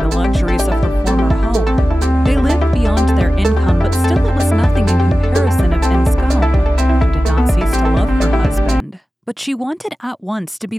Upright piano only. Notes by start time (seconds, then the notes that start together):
0.11 C4
0.35 D4
0.47 C4
0.59 D4
0.71 E4
0.83 D4
1.07 C4
1.30 E4
1.55 A3
1.66 C4
1.79 D4
1.90 E4
2.02 C4
2.25 D4
2.37 C4
2.49 D4
2.62 E4
2.73 D4
2.97 C4
3.21 D4
3.45 A3
3.57 C4
3.69 D4
3.80 E4
3.93 C4
4.16 D4
4.29 C4
4.39 D4
4.51 E4
4.64 D4
4.87 C4
5.11 D4
5.36 A3
5.48 C4
5.60 D4
5.72 E4
5.83 C4
6.07 D4
6.18 C4
6.30 D4
6.42 E4
6.54 D4
6.78 C4
7.01 E4
7.25 A3
7.37 B3
7.49 D4
7.61 E4
7.73 C4
7.97 D4
8.08 C4
8.20 D4
8.33 E4
8.45 D4
8.68 C4